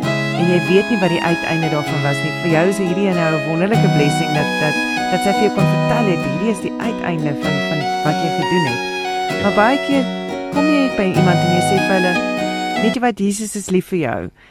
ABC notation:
X:1
M:3/4
L:1/16
Q:"Swing" 1/4=97
K:C#dor
V:1 name="Fiddle"
e2 g4 a2 g2 f2 | e6 z2 d3 z | f4 g4 f4 | d6 z6 |
e2 f4 a2 g2 f2 | e6 z2 d3 z | f4 g2 d2 f2 e2 |]
V:2 name="Steel-string acoustic guitar"
[C,G,CEG]4 [G,CEG]4 [G,CEG]2 [CEG]2 | [C,G,CEG]4 [G,CEG]2 [CEG]2 [G,CEG]4 | [D,F,B,DB]4 [F,B,DB]2 [B,DB]2 [F,B,DB]2 [B,DB]2 | [D,F,B,DB]4 [F,B,DB]2 [B,DB]2 [F,B,DB]2 [B,DB]2 |
[F,CFA]4 [F,CFA]4 [F,CFA]4 | [F,CFA]4 [F,CFA]2 [CFA]2 [F,CFA]2 [CFA]2 | [G,,D,F,B,DG]4 [F,B,DG]2 [F,B,DG]2 [F,B,DG]2 [F,B,G]2 |]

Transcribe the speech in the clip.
En jy weet nie wat die uiteinde daarvan was nie. Vir jou is hierdie nou 'n wonderlike blessing dat dat dat sy vir jou kon vertel het hierdie is die uiteinde van van wat jy gedoen het. Ja. Maar baie keer kom jy by iemand en jy sê vir hulle weet jy wat Jesus is lief vir jou